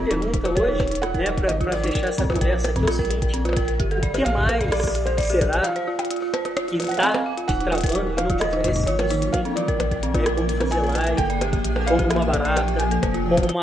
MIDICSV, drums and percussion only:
0, 0, Header, 1, 3, 480
1, 0, Start_track
1, 0, Tempo, 461538
1, 110, Time_signature, 4, 2, 24, 8
1, 14076, End_track
2, 0, Start_track
2, 0, Title_t, "Percussion blips"
2, 470, Note_on_c, 9, 60, 51
2, 574, Note_off_c, 9, 60, 0
2, 830, Note_on_c, 9, 60, 73
2, 934, Note_off_c, 9, 60, 0
2, 2389, Note_on_c, 9, 60, 50
2, 2414, Note_off_c, 9, 60, 0
2, 2414, Note_on_c, 9, 60, 41
2, 2437, Note_off_c, 9, 60, 0
2, 2437, Note_on_c, 9, 60, 34
2, 2486, Note_off_c, 9, 60, 0
2, 2486, Note_on_c, 9, 60, 22
2, 2590, Note_off_c, 9, 60, 0
2, 2750, Note_on_c, 9, 60, 76
2, 2854, Note_off_c, 9, 60, 0
2, 2869, Note_on_c, 9, 60, 36
2, 2973, Note_off_c, 9, 60, 0
2, 3590, Note_on_c, 9, 60, 36
2, 3629, Note_off_c, 9, 60, 0
2, 3629, Note_on_c, 9, 60, 50
2, 3670, Note_off_c, 9, 60, 0
2, 3670, Note_on_c, 9, 60, 64
2, 3774, Note_off_c, 9, 60, 0
2, 4309, Note_on_c, 9, 60, 54
2, 4413, Note_off_c, 9, 60, 0
2, 4670, Note_on_c, 9, 60, 79
2, 4774, Note_off_c, 9, 60, 0
2, 6229, Note_on_c, 9, 60, 55
2, 6333, Note_off_c, 9, 60, 0
2, 6590, Note_on_c, 9, 60, 80
2, 6694, Note_off_c, 9, 60, 0
2, 6709, Note_on_c, 9, 60, 38
2, 6813, Note_off_c, 9, 60, 0
2, 7070, Note_on_c, 9, 60, 37
2, 7111, Note_off_c, 9, 60, 0
2, 7111, Note_on_c, 9, 60, 31
2, 7152, Note_off_c, 9, 60, 0
2, 7152, Note_on_c, 9, 60, 25
2, 7191, Note_off_c, 9, 60, 0
2, 7191, Note_on_c, 9, 60, 20
2, 7232, Note_off_c, 9, 60, 0
2, 7232, Note_on_c, 9, 60, 16
2, 7270, Note_off_c, 9, 60, 0
2, 7270, Note_on_c, 9, 60, 13
2, 7374, Note_off_c, 9, 60, 0
2, 7430, Note_on_c, 9, 60, 85
2, 7534, Note_off_c, 9, 60, 0
2, 8030, Note_on_c, 9, 60, 55
2, 8134, Note_off_c, 9, 60, 0
2, 8509, Note_on_c, 9, 60, 82
2, 8613, Note_off_c, 9, 60, 0
2, 8869, Note_on_c, 9, 60, 23
2, 8949, Note_off_c, 9, 60, 0
2, 8949, Note_on_c, 9, 60, 33
2, 9029, Note_off_c, 9, 60, 0
2, 9029, Note_on_c, 9, 60, 43
2, 9133, Note_off_c, 9, 60, 0
2, 9350, Note_on_c, 9, 60, 85
2, 9454, Note_off_c, 9, 60, 0
2, 9711, Note_on_c, 9, 60, 53
2, 9815, Note_off_c, 9, 60, 0
2, 10191, Note_on_c, 9, 60, 81
2, 10295, Note_off_c, 9, 60, 0
2, 10551, Note_on_c, 9, 60, 53
2, 10655, Note_off_c, 9, 60, 0
2, 11030, Note_on_c, 9, 60, 81
2, 11134, Note_off_c, 9, 60, 0
2, 11390, Note_on_c, 9, 60, 53
2, 11494, Note_off_c, 9, 60, 0
2, 11870, Note_on_c, 9, 60, 78
2, 11974, Note_off_c, 9, 60, 0
2, 12230, Note_on_c, 9, 60, 52
2, 12334, Note_off_c, 9, 60, 0
2, 12649, Note_on_c, 9, 60, 77
2, 12753, Note_off_c, 9, 60, 0
2, 13070, Note_on_c, 9, 60, 52
2, 13174, Note_off_c, 9, 60, 0
2, 13550, Note_on_c, 9, 60, 74
2, 13654, Note_off_c, 9, 60, 0
2, 13909, Note_on_c, 9, 60, 49
2, 13970, Note_off_c, 9, 60, 0
2, 13970, Note_on_c, 9, 60, 41
2, 14030, Note_off_c, 9, 60, 0
2, 14030, Note_on_c, 9, 60, 33
2, 14076, Note_off_c, 9, 60, 0
2, 14076, End_track
3, 0, Start_track
3, 0, Title_t, "Drums"
3, 112, Note_on_c, 9, 42, 71
3, 216, Note_off_c, 9, 42, 0
3, 231, Note_on_c, 9, 42, 35
3, 335, Note_off_c, 9, 42, 0
3, 350, Note_on_c, 9, 36, 103
3, 350, Note_on_c, 9, 42, 73
3, 454, Note_off_c, 9, 36, 0
3, 454, Note_off_c, 9, 42, 0
3, 470, Note_on_c, 9, 42, 50
3, 574, Note_off_c, 9, 42, 0
3, 589, Note_on_c, 9, 42, 73
3, 590, Note_on_c, 9, 36, 117
3, 693, Note_off_c, 9, 42, 0
3, 694, Note_off_c, 9, 36, 0
3, 830, Note_on_c, 9, 36, 104
3, 830, Note_on_c, 9, 42, 34
3, 910, Note_off_c, 9, 42, 0
3, 910, Note_on_c, 9, 42, 44
3, 934, Note_off_c, 9, 36, 0
3, 951, Note_off_c, 9, 42, 0
3, 951, Note_on_c, 9, 42, 49
3, 991, Note_off_c, 9, 42, 0
3, 991, Note_on_c, 9, 42, 59
3, 1072, Note_off_c, 9, 42, 0
3, 1072, Note_on_c, 9, 37, 114
3, 1072, Note_on_c, 9, 42, 74
3, 1176, Note_off_c, 9, 37, 0
3, 1176, Note_off_c, 9, 42, 0
3, 1190, Note_on_c, 9, 36, 106
3, 1191, Note_on_c, 9, 42, 33
3, 1294, Note_off_c, 9, 36, 0
3, 1295, Note_off_c, 9, 42, 0
3, 1311, Note_on_c, 9, 42, 77
3, 1415, Note_off_c, 9, 42, 0
3, 1430, Note_on_c, 9, 36, 116
3, 1431, Note_on_c, 9, 42, 48
3, 1534, Note_off_c, 9, 36, 0
3, 1535, Note_off_c, 9, 42, 0
3, 1550, Note_on_c, 9, 42, 73
3, 1654, Note_off_c, 9, 42, 0
3, 1670, Note_on_c, 9, 36, 106
3, 1672, Note_on_c, 9, 42, 35
3, 1774, Note_off_c, 9, 36, 0
3, 1776, Note_off_c, 9, 42, 0
3, 1790, Note_on_c, 9, 42, 76
3, 1894, Note_off_c, 9, 42, 0
3, 1909, Note_on_c, 9, 42, 49
3, 1950, Note_off_c, 9, 42, 0
3, 1950, Note_on_c, 9, 42, 39
3, 1989, Note_off_c, 9, 42, 0
3, 1989, Note_on_c, 9, 42, 32
3, 2029, Note_on_c, 9, 36, 100
3, 2031, Note_off_c, 9, 42, 0
3, 2031, Note_on_c, 9, 42, 72
3, 2111, Note_off_c, 9, 42, 0
3, 2111, Note_on_c, 9, 42, 17
3, 2133, Note_off_c, 9, 36, 0
3, 2151, Note_off_c, 9, 42, 0
3, 2151, Note_on_c, 9, 42, 36
3, 2255, Note_off_c, 9, 42, 0
3, 2269, Note_on_c, 9, 36, 106
3, 2269, Note_on_c, 9, 42, 73
3, 2330, Note_off_c, 9, 36, 0
3, 2330, Note_on_c, 9, 36, 85
3, 2373, Note_off_c, 9, 42, 0
3, 2390, Note_off_c, 9, 36, 0
3, 2390, Note_on_c, 9, 36, 72
3, 2450, Note_off_c, 9, 36, 0
3, 2450, Note_on_c, 9, 36, 60
3, 2450, Note_on_c, 9, 42, 49
3, 2509, Note_off_c, 9, 42, 0
3, 2509, Note_on_c, 9, 42, 75
3, 2510, Note_off_c, 9, 36, 0
3, 2510, Note_on_c, 9, 36, 100
3, 2613, Note_off_c, 9, 42, 0
3, 2614, Note_off_c, 9, 36, 0
3, 2750, Note_on_c, 9, 42, 72
3, 2854, Note_off_c, 9, 42, 0
3, 2869, Note_on_c, 9, 36, 44
3, 2869, Note_on_c, 9, 42, 48
3, 2893, Note_off_c, 9, 36, 0
3, 2893, Note_on_c, 9, 36, 55
3, 2917, Note_off_c, 9, 36, 0
3, 2917, Note_on_c, 9, 36, 65
3, 2941, Note_off_c, 9, 36, 0
3, 2941, Note_on_c, 9, 36, 72
3, 2965, Note_off_c, 9, 36, 0
3, 2965, Note_on_c, 9, 36, 82
3, 2973, Note_off_c, 9, 42, 0
3, 2990, Note_on_c, 9, 37, 113
3, 2990, Note_on_c, 9, 42, 76
3, 3069, Note_off_c, 9, 36, 0
3, 3094, Note_off_c, 9, 37, 0
3, 3094, Note_off_c, 9, 42, 0
3, 3109, Note_on_c, 9, 36, 115
3, 3171, Note_on_c, 9, 42, 35
3, 3213, Note_off_c, 9, 36, 0
3, 3230, Note_off_c, 9, 42, 0
3, 3230, Note_on_c, 9, 42, 76
3, 3334, Note_off_c, 9, 42, 0
3, 3349, Note_on_c, 9, 36, 102
3, 3350, Note_on_c, 9, 42, 50
3, 3453, Note_off_c, 9, 36, 0
3, 3454, Note_off_c, 9, 42, 0
3, 3470, Note_on_c, 9, 42, 74
3, 3574, Note_off_c, 9, 42, 0
3, 3590, Note_on_c, 9, 42, 35
3, 3694, Note_off_c, 9, 42, 0
3, 3708, Note_on_c, 9, 42, 75
3, 3709, Note_on_c, 9, 36, 101
3, 3812, Note_off_c, 9, 42, 0
3, 3813, Note_off_c, 9, 36, 0
3, 3828, Note_on_c, 9, 42, 50
3, 3932, Note_off_c, 9, 42, 0
3, 3948, Note_on_c, 9, 42, 75
3, 3949, Note_on_c, 9, 36, 115
3, 4052, Note_off_c, 9, 42, 0
3, 4053, Note_off_c, 9, 36, 0
3, 4068, Note_on_c, 9, 42, 36
3, 4172, Note_off_c, 9, 42, 0
3, 4189, Note_on_c, 9, 36, 96
3, 4189, Note_on_c, 9, 42, 77
3, 4293, Note_off_c, 9, 36, 0
3, 4293, Note_off_c, 9, 42, 0
3, 4309, Note_on_c, 9, 42, 53
3, 4413, Note_off_c, 9, 42, 0
3, 4430, Note_on_c, 9, 42, 77
3, 4534, Note_off_c, 9, 42, 0
3, 4549, Note_on_c, 9, 36, 45
3, 4579, Note_off_c, 9, 36, 0
3, 4579, Note_on_c, 9, 36, 57
3, 4609, Note_off_c, 9, 36, 0
3, 4609, Note_on_c, 9, 36, 69
3, 4640, Note_off_c, 9, 36, 0
3, 4640, Note_on_c, 9, 36, 83
3, 4670, Note_on_c, 9, 42, 76
3, 4744, Note_off_c, 9, 36, 0
3, 4774, Note_off_c, 9, 42, 0
3, 4790, Note_on_c, 9, 36, 49
3, 4791, Note_on_c, 9, 42, 50
3, 4830, Note_off_c, 9, 36, 0
3, 4830, Note_on_c, 9, 36, 68
3, 4870, Note_off_c, 9, 36, 0
3, 4870, Note_on_c, 9, 36, 83
3, 4895, Note_off_c, 9, 42, 0
3, 4910, Note_on_c, 9, 37, 103
3, 4910, Note_on_c, 9, 42, 77
3, 4974, Note_off_c, 9, 36, 0
3, 4990, Note_off_c, 9, 37, 0
3, 4990, Note_on_c, 9, 37, 84
3, 5014, Note_off_c, 9, 42, 0
3, 5029, Note_on_c, 9, 42, 34
3, 5030, Note_on_c, 9, 36, 102
3, 5069, Note_off_c, 9, 37, 0
3, 5069, Note_on_c, 9, 37, 69
3, 5133, Note_off_c, 9, 42, 0
3, 5134, Note_off_c, 9, 36, 0
3, 5149, Note_on_c, 9, 42, 77
3, 5173, Note_off_c, 9, 37, 0
3, 5253, Note_off_c, 9, 42, 0
3, 5269, Note_on_c, 9, 42, 51
3, 5373, Note_off_c, 9, 42, 0
3, 5388, Note_on_c, 9, 42, 72
3, 5390, Note_on_c, 9, 36, 102
3, 5413, Note_off_c, 9, 42, 0
3, 5413, Note_on_c, 9, 42, 58
3, 5438, Note_off_c, 9, 42, 0
3, 5438, Note_on_c, 9, 42, 48
3, 5461, Note_off_c, 9, 42, 0
3, 5461, Note_on_c, 9, 42, 41
3, 5486, Note_off_c, 9, 42, 0
3, 5486, Note_on_c, 9, 42, 33
3, 5494, Note_off_c, 9, 36, 0
3, 5509, Note_off_c, 9, 42, 0
3, 5509, Note_on_c, 9, 42, 37
3, 5613, Note_off_c, 9, 42, 0
3, 5630, Note_on_c, 9, 36, 114
3, 5630, Note_on_c, 9, 42, 77
3, 5734, Note_off_c, 9, 36, 0
3, 5734, Note_off_c, 9, 42, 0
3, 5750, Note_on_c, 9, 42, 52
3, 5854, Note_off_c, 9, 42, 0
3, 5869, Note_on_c, 9, 42, 79
3, 5973, Note_off_c, 9, 42, 0
3, 5989, Note_on_c, 9, 42, 37
3, 6093, Note_off_c, 9, 42, 0
3, 6229, Note_on_c, 9, 42, 51
3, 6290, Note_off_c, 9, 42, 0
3, 6290, Note_on_c, 9, 42, 42
3, 6350, Note_off_c, 9, 42, 0
3, 6350, Note_on_c, 9, 42, 80
3, 6410, Note_off_c, 9, 42, 0
3, 6410, Note_on_c, 9, 42, 27
3, 6514, Note_off_c, 9, 42, 0
3, 6590, Note_on_c, 9, 42, 80
3, 6694, Note_off_c, 9, 42, 0
3, 6709, Note_on_c, 9, 42, 53
3, 6813, Note_off_c, 9, 42, 0
3, 6829, Note_on_c, 9, 37, 113
3, 6829, Note_on_c, 9, 42, 79
3, 6933, Note_off_c, 9, 37, 0
3, 6933, Note_off_c, 9, 42, 0
3, 6950, Note_on_c, 9, 42, 36
3, 7054, Note_off_c, 9, 42, 0
3, 7070, Note_on_c, 9, 42, 77
3, 7094, Note_off_c, 9, 42, 0
3, 7094, Note_on_c, 9, 42, 65
3, 7143, Note_off_c, 9, 42, 0
3, 7143, Note_on_c, 9, 42, 44
3, 7167, Note_off_c, 9, 42, 0
3, 7167, Note_on_c, 9, 42, 36
3, 7191, Note_off_c, 9, 42, 0
3, 7191, Note_on_c, 9, 42, 51
3, 7221, Note_off_c, 9, 42, 0
3, 7221, Note_on_c, 9, 42, 41
3, 7251, Note_off_c, 9, 42, 0
3, 7251, Note_on_c, 9, 42, 34
3, 7281, Note_off_c, 9, 42, 0
3, 7281, Note_on_c, 9, 42, 28
3, 7312, Note_off_c, 9, 42, 0
3, 7312, Note_on_c, 9, 42, 78
3, 7341, Note_off_c, 9, 42, 0
3, 7341, Note_on_c, 9, 42, 19
3, 7372, Note_off_c, 9, 42, 0
3, 7372, Note_on_c, 9, 42, 15
3, 7401, Note_off_c, 9, 42, 0
3, 7401, Note_on_c, 9, 42, 12
3, 7430, Note_off_c, 9, 42, 0
3, 7430, Note_on_c, 9, 42, 38
3, 7534, Note_off_c, 9, 42, 0
3, 7670, Note_on_c, 9, 42, 53
3, 7774, Note_off_c, 9, 42, 0
3, 7789, Note_on_c, 9, 36, 108
3, 7790, Note_on_c, 9, 42, 80
3, 7893, Note_off_c, 9, 36, 0
3, 7894, Note_off_c, 9, 42, 0
3, 7909, Note_on_c, 9, 42, 38
3, 8013, Note_off_c, 9, 42, 0
3, 8030, Note_on_c, 9, 42, 37
3, 8060, Note_off_c, 9, 42, 0
3, 8060, Note_on_c, 9, 42, 44
3, 8089, Note_off_c, 9, 42, 0
3, 8089, Note_on_c, 9, 42, 47
3, 8119, Note_off_c, 9, 42, 0
3, 8119, Note_on_c, 9, 42, 53
3, 8149, Note_off_c, 9, 42, 0
3, 8149, Note_on_c, 9, 36, 120
3, 8149, Note_on_c, 9, 42, 58
3, 8178, Note_off_c, 9, 42, 0
3, 8178, Note_on_c, 9, 42, 64
3, 8208, Note_off_c, 9, 42, 0
3, 8208, Note_on_c, 9, 42, 70
3, 8238, Note_off_c, 9, 42, 0
3, 8238, Note_on_c, 9, 42, 74
3, 8253, Note_off_c, 9, 36, 0
3, 8268, Note_off_c, 9, 42, 0
3, 8268, Note_on_c, 9, 42, 83
3, 8372, Note_off_c, 9, 42, 0
3, 8509, Note_on_c, 9, 42, 81
3, 8613, Note_off_c, 9, 42, 0
3, 8628, Note_on_c, 9, 42, 54
3, 8629, Note_on_c, 9, 36, 102
3, 8732, Note_off_c, 9, 42, 0
3, 8733, Note_off_c, 9, 36, 0
3, 8749, Note_on_c, 9, 37, 120
3, 8749, Note_on_c, 9, 42, 81
3, 8853, Note_off_c, 9, 37, 0
3, 8853, Note_off_c, 9, 42, 0
3, 8869, Note_on_c, 9, 42, 37
3, 8973, Note_off_c, 9, 42, 0
3, 8989, Note_on_c, 9, 36, 47
3, 8989, Note_on_c, 9, 42, 87
3, 9029, Note_off_c, 9, 36, 0
3, 9029, Note_on_c, 9, 36, 56
3, 9069, Note_off_c, 9, 36, 0
3, 9069, Note_on_c, 9, 36, 64
3, 9093, Note_off_c, 9, 42, 0
3, 9109, Note_off_c, 9, 36, 0
3, 9109, Note_on_c, 9, 36, 75
3, 9109, Note_on_c, 9, 42, 56
3, 9149, Note_off_c, 9, 36, 0
3, 9149, Note_on_c, 9, 36, 85
3, 9189, Note_off_c, 9, 36, 0
3, 9189, Note_on_c, 9, 36, 92
3, 9213, Note_off_c, 9, 42, 0
3, 9229, Note_on_c, 9, 42, 83
3, 9293, Note_off_c, 9, 36, 0
3, 9333, Note_off_c, 9, 42, 0
3, 9350, Note_on_c, 9, 42, 40
3, 9454, Note_off_c, 9, 42, 0
3, 9470, Note_on_c, 9, 42, 83
3, 9574, Note_off_c, 9, 42, 0
3, 9590, Note_on_c, 9, 42, 56
3, 9694, Note_off_c, 9, 42, 0
3, 9709, Note_on_c, 9, 36, 111
3, 9711, Note_on_c, 9, 42, 82
3, 9813, Note_off_c, 9, 36, 0
3, 9815, Note_off_c, 9, 42, 0
3, 9831, Note_on_c, 9, 42, 37
3, 9935, Note_off_c, 9, 42, 0
3, 9952, Note_on_c, 9, 42, 85
3, 10056, Note_off_c, 9, 42, 0
3, 10069, Note_on_c, 9, 36, 127
3, 10071, Note_on_c, 9, 42, 56
3, 10173, Note_off_c, 9, 36, 0
3, 10175, Note_off_c, 9, 42, 0
3, 10191, Note_on_c, 9, 42, 83
3, 10295, Note_off_c, 9, 42, 0
3, 10309, Note_on_c, 9, 36, 87
3, 10311, Note_on_c, 9, 42, 39
3, 10413, Note_off_c, 9, 36, 0
3, 10415, Note_off_c, 9, 42, 0
3, 10430, Note_on_c, 9, 42, 82
3, 10534, Note_off_c, 9, 42, 0
3, 10550, Note_on_c, 9, 36, 109
3, 10551, Note_on_c, 9, 42, 54
3, 10654, Note_off_c, 9, 36, 0
3, 10655, Note_off_c, 9, 42, 0
3, 10671, Note_on_c, 9, 37, 122
3, 10671, Note_on_c, 9, 42, 80
3, 10775, Note_off_c, 9, 37, 0
3, 10775, Note_off_c, 9, 42, 0
3, 10791, Note_on_c, 9, 42, 37
3, 10895, Note_off_c, 9, 42, 0
3, 10910, Note_on_c, 9, 42, 86
3, 11014, Note_off_c, 9, 42, 0
3, 11030, Note_on_c, 9, 42, 55
3, 11134, Note_off_c, 9, 42, 0
3, 11150, Note_on_c, 9, 42, 82
3, 11254, Note_off_c, 9, 42, 0
3, 11270, Note_on_c, 9, 42, 18
3, 11301, Note_off_c, 9, 42, 0
3, 11301, Note_on_c, 9, 42, 21
3, 11330, Note_off_c, 9, 42, 0
3, 11330, Note_on_c, 9, 42, 23
3, 11361, Note_off_c, 9, 42, 0
3, 11361, Note_on_c, 9, 42, 26
3, 11390, Note_off_c, 9, 42, 0
3, 11390, Note_on_c, 9, 42, 84
3, 11420, Note_off_c, 9, 42, 0
3, 11420, Note_on_c, 9, 42, 30
3, 11449, Note_off_c, 9, 42, 0
3, 11449, Note_on_c, 9, 42, 33
3, 11480, Note_off_c, 9, 42, 0
3, 11480, Note_on_c, 9, 42, 34
3, 11509, Note_off_c, 9, 42, 0
3, 11509, Note_on_c, 9, 42, 55
3, 11613, Note_off_c, 9, 42, 0
3, 11629, Note_on_c, 9, 36, 113
3, 11630, Note_on_c, 9, 42, 83
3, 11733, Note_off_c, 9, 36, 0
3, 11734, Note_off_c, 9, 42, 0
3, 11751, Note_on_c, 9, 42, 38
3, 11855, Note_off_c, 9, 42, 0
3, 11870, Note_on_c, 9, 42, 79
3, 11974, Note_off_c, 9, 42, 0
3, 11990, Note_on_c, 9, 36, 124
3, 11991, Note_on_c, 9, 42, 55
3, 12094, Note_off_c, 9, 36, 0
3, 12095, Note_off_c, 9, 42, 0
3, 12111, Note_on_c, 9, 42, 81
3, 12215, Note_off_c, 9, 42, 0
3, 12350, Note_on_c, 9, 42, 80
3, 12454, Note_off_c, 9, 42, 0
3, 12470, Note_on_c, 9, 36, 108
3, 12471, Note_on_c, 9, 42, 55
3, 12574, Note_off_c, 9, 36, 0
3, 12575, Note_off_c, 9, 42, 0
3, 12589, Note_on_c, 9, 37, 123
3, 12589, Note_on_c, 9, 42, 81
3, 12693, Note_off_c, 9, 37, 0
3, 12693, Note_off_c, 9, 42, 0
3, 12710, Note_on_c, 9, 42, 36
3, 12814, Note_off_c, 9, 42, 0
3, 12829, Note_on_c, 9, 42, 84
3, 12830, Note_on_c, 9, 36, 109
3, 12933, Note_off_c, 9, 42, 0
3, 12934, Note_off_c, 9, 36, 0
3, 12949, Note_on_c, 9, 42, 54
3, 13053, Note_off_c, 9, 42, 0
3, 13070, Note_on_c, 9, 42, 80
3, 13174, Note_off_c, 9, 42, 0
3, 13188, Note_on_c, 9, 42, 39
3, 13292, Note_off_c, 9, 42, 0
3, 13308, Note_on_c, 9, 42, 83
3, 13412, Note_off_c, 9, 42, 0
3, 13430, Note_on_c, 9, 42, 53
3, 13534, Note_off_c, 9, 42, 0
3, 13549, Note_on_c, 9, 36, 114
3, 13550, Note_on_c, 9, 42, 77
3, 13653, Note_off_c, 9, 36, 0
3, 13654, Note_off_c, 9, 42, 0
3, 13670, Note_on_c, 9, 42, 37
3, 13774, Note_off_c, 9, 42, 0
3, 13909, Note_on_c, 9, 36, 127
3, 13909, Note_on_c, 9, 42, 82
3, 13970, Note_off_c, 9, 42, 0
3, 13970, Note_on_c, 9, 42, 42
3, 14013, Note_off_c, 9, 36, 0
3, 14030, Note_off_c, 9, 42, 0
3, 14030, Note_on_c, 9, 42, 79
3, 14076, Note_off_c, 9, 42, 0
3, 14076, End_track
0, 0, End_of_file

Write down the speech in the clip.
pergunta hoje, né, para fechar essa conversa aqui, é o seguinte: o que mais será que está te travando e não te oferece risco nenhum? Né? Como fazer live, como uma barata, como uma